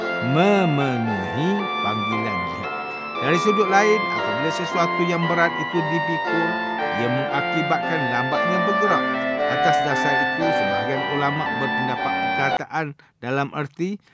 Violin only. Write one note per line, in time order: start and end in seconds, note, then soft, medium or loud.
0.02 0.82 F5 medium
0.81 1.05 G5 medium
1.06 1.60 A5 medium
1.59 2.13 D6 loud
2.12 2.65 C6 medium
2.63 3.17 E6 medium
3.15 3.66 D6 medium
3.67 4.20 C6 medium
4.19 4.70 A#5 loud
4.71 5.24 C6 loud
5.23 5.75 B5 medium
5.75 6.29 A#5 loud
6.27 6.80 A5 loud
6.79 7.30 G5 medium
7.31 7.82 F5 loud
7.83 8.36 A5 loud
8.34 9.15 D5 medium
9.13 9.39 E5 medium
9.39 9.90 F#5 loud
9.91 10.42 A5 loud
10.43 10.94 G5 loud
10.94 11.47 B5 medium
11.46 11.98 A5 loud
11.98 12.53 G5 loud
12.51 12.57 F#5 loud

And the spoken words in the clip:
memenuhi panggilan jihad. Dari sudut lain, apabila sesuatu yang berat itu dipikul, ia mengakibatkan lambatnya bergerak. Atas dasar itu, sebahagian ulama berpendapat perkataan dalam erti